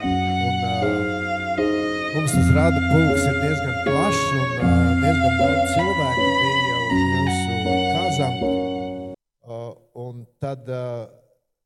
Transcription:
<<
  \new Staff \with { instrumentName = "Violin" } { \time 3/4 \key des \major \tempo 4 = 79 ges''4 f''4 ees''4 | f''2 des''4 | f''4. ces'''4. | bes''8 ges''2 r8 | }
  \new Staff \with { instrumentName = "Grand piano" } { \time 3/4 \key des \major ges,4 <ees' aes' c''>4 <ees' aes' c''>4 | f,4 <des' aes' des''>4 <des' aes' des''>4 | f,4 <des' ces'' des''>4 <des' ces'' des''>4 | ges,4 <des' bes' des''>4 <des' bes' des''>4 | }
>>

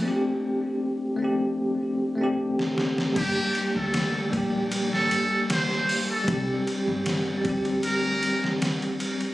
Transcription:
<<
  \new Staff \with { instrumentName = "Muted trumpet" } { \time 4/4 \key g \minor \tempo 4 = 77 r1 | g'8. a'8. r8. a'8. c''8. a'16~ | a'8 r4. bes'4 r4 | }
  \new Staff \with { instrumentName = "Tine electric piano" } { \time 4/4 \key g \minor <a c' d' g'>4. <a c' d' g'>4~ <a c' d' g'>16 <a c' d' g'>4~ <a c' d' g'>16 | <g bes d' g'>4. <g bes d' g'>2~ <g bes d' g'>8 | <g c' d' g'>4. <g c' d' g'>2~ <g c' d' g'>8 | }
  \new Staff \with { instrumentName = "Upright bass" } { \clef bass \time 4/4 \key g \minor r1 | g,,16 r8 d,8. bes,,4 g,,16 r4 r16 | c,16 r8 g,,8. d,4 r4. | }
  \new DrumStaff \with { instrumentName = "Drums" } \drummode { \time 4/4 r4 r4 r4 r16 sn16 sn16 sn16 | <cymc bd cymr>8 cymr8 <cymr sn>8 <bd cymr>8 cymr16 sn16 cymr8 <cymr sn>16 sn16 hho8 | <bd cymr>8 cymr8 <cymr sn>8 <bd cymr>16 cymr16 cymr8 cymr16 sn16 <cymr sn>16 cymr16 cymr16 cymr16 | }
>>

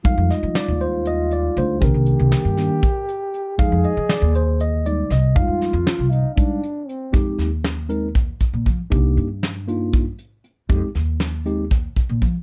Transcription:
<<
  \new Staff \with { instrumentName = "Trombone" } { \time 7/8 \key f \dorian \tempo 4 = 118 f'2.~ f'8 | g'2.~ g'8 | aes'2. r8 | f'4. ees'8 d'4 c'8 |
r2. r8 | r2. r8 | r2. r8 | }
  \new Staff \with { instrumentName = "Tine electric piano" } { \time 7/8 \key f \dorian f''8 ees''8 d''8 c''8 ees''8 d''8 c''8 | bes'2~ bes'8 r4 | f''8 ees''8 d''8 c''8 ees''8 d''8 ees''8 | f''2~ f''8 r4 |
<aes c' ees' g'>8 r4 <aes c' ees' bes'>8 r4. | <bes d' ees' g'>8 r4 <bes d' ees' f'>8 r4. | <aes c' ees' g'>8 r4 <aes c' ees' g'>8 r4. | }
  \new Staff \with { instrumentName = "Tine electric piano" } { \clef bass \time 7/8 \key f \dorian <g aes ees'>2.~ <g aes ees'>8 | <ees bes d'>4. <ees bes d'>8 r4. | <f aes ees'>8 r2 <g aes ees'>8 r8 | <g aes ees'>8 r4. <g aes ees'>8 r4 |
r2. r8 | r2. r8 | r2. r8 | }
  \new Staff \with { instrumentName = "Upright bass" } { \clef bass \time 7/8 \key f \dorian f,16 f,16 r16 f16 r16 ees,4.~ ees,16 d,8 | c,16 c,8 c,16 r16 g,8 r4. r16 | f,16 f,16 r16 f16 r16 ees,4.~ ees,16 c,8 | f,16 f,8 f,16 r16 c,8 r4. r16 |
f,16 r16 ees,2 r16 bes,16 f16 r16 | c,8 g,2 r4 | f,16 r16 ees,2 r16 bes,16 f16 r16 | }
  \new DrumStaff \with { instrumentName = "Drums" } \drummode { \time 7/8 <hh bd>8 <hh sn>8 <hh sn>8 hh8 hh8 hh8 hh8 | <hh bd>8 hh8 <hh sn>8 <hh sn>8 <hh bd>8 hh8 hh8 | <hh bd>8 hh8 <hh sn>8 hh8 hh8 hh8 <hh sn>8 | <hh bd>8 <hh sn>8 <hh sn>8 hh8 <hh bd>8 hh8 hh8 |
<hh bd>8 <hh sn>8 <hh sn>8 hh8 <hh bd>8 <hh bd>8 <hh bd>8 | <hh bd>8 hh8 <hh sn>8 hh8 <hh bd>8 hh8 hh8 | <hh bd>8 <hh sn>8 <hh sn>8 hh8 <hh bd sn>8 <hh bd>8 <hh bd>8 | }
>>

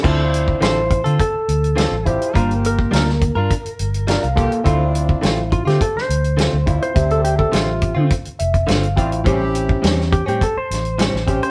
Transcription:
<<
  \new Staff \with { instrumentName = "Electric slide guitar" } { \time 4/4 \key d \minor \tempo 4 = 104 r4 c''4 a'4. g'8 | c''8 bes'2. r8 | r4. f'16 g'16 a'16 c''4. c''16~ | c''16 a'16 g'16 a'16 f'4 r2 |
r4. g'16 g'16 a'16 bis'4. bis'16 | }
  \new Staff \with { instrumentName = "Tine electric piano" } { \time 4/4 \key d \minor << { r1 | r2. d''16 f''8. | r1 | r2 r8 e''8 f''8 g''8 |
r1 | } \\ { <e' f' c''>4. r2 <e' f' c''>8 | <bes f' bes'>4. r2 <bes f' a'>8 | <c' e' f'>4. r2 <c' e' f'>8 | <c' g' e''>4. r2 <c' e' f'>8 |
<bis cis' g'>4. r2 <bis cis' g'>8 | } >> }
  \new Staff \with { instrumentName = "Horn section" } { \time 4/4 \key d \minor <c' d'>4 r2 r8 <c' d' g'>16 r16 | <bes f' g'>4 r2 r8 <bes f' g'>16 r16 | <c' d'>4 r2 r8 <c' d' e'>16 r16 | <c' d'>4 r2 r8 <c' d' f'>16 r16 |
<e' g'>4 r2 r8 <bis cis' g'>16 r16 | }
  \new Staff \with { instrumentName = "Clean electric guitar" } { \time 4/4 \key d \minor <d c' f' a'>16 r8. <d c' f' a'>16 r8 <c' f' a'>16 r4 <d c' f' a'>16 r8. | <g d' f' bes'>16 r8. <g d' f' bes'>16 r8 <d' f' bes'>16 r4 <g d' f' bes'>16 r8. | <d a c' f'>16 r8. <d a c' f'>16 r8 <a c' f'>16 r4 <d a c' f'>16 r8. | r4 <d a c' f'>16 r8 <a c' f'>16 r4 <d a c' f'>16 r8. |
<a, g bis cis'>16 r8. <a, g bis cis'>16 r8 <g bis cis'>16 r4 <a, g bis cis'>16 r8. | }
  \new Staff \with { instrumentName = "Fingered electric bass" } { \clef bass \time 4/4 \key d \minor d,4 a,,8. d16 r8 d,8. a,,8 r16 | g,,4 d,8. g,16 r8 g,,8. c,8 r16 | d,4 a,,8. d16 r8 d,8. d,8 r16 | d,4 a,,8. d16 r8 f,,8 g,,8 a,,8 |
a,,4 e,8. a,16 r8 a,,8. a,,8 r16 | }
  \new DrumStaff \with { instrumentName = "Drums" } \drummode { \time 4/4 <cymc bd>8 hh16 bd16 <hh sn>8 <hh bd>16 hh16 <hh bd>8 hh16 hh16 <hh sn>8 <hh bd>16 hh16 | <hh bd>16 hh16 hh16 bd16 <hh sn>16 sn16 <hh bd>8 <hh bd>16 hh16 hh16 hh16 <hh sn>16 hh16 <hh bd>16 hh16 | <hh bd>8 hh16 bd16 <hh sn>8 <hh bd>16 <hh sn>16 <hh bd>16 sn16 hh16 hh16 <hh sn>8 <hh bd>16 hh16 | <hh bd>16 hh16 hh16 bd16 <hh sn>8 <hh bd>8 <hh bd>16 hh16 hh16 <hh bd>16 <hh sn>16 hh16 <hh bd>16 hh16 |
<hh bd>8 hh16 bd16 <hh sn>16 sn16 <hh bd>16 hh16 <hh bd>8 <hh sn>16 hh16 <hh sn>16 sn16 <hh bd>16 hh16 | }
>>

